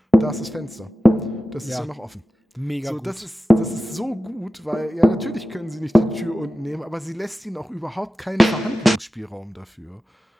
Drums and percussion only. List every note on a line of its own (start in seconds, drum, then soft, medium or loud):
0.14 snare loud
1.05 snare loud
3.50 snare loud
4.73 cross-stick medium
5.03 snare loud
5.95 snare loud
8.40 cross-stick medium
8.40 snare loud
8.86 snare medium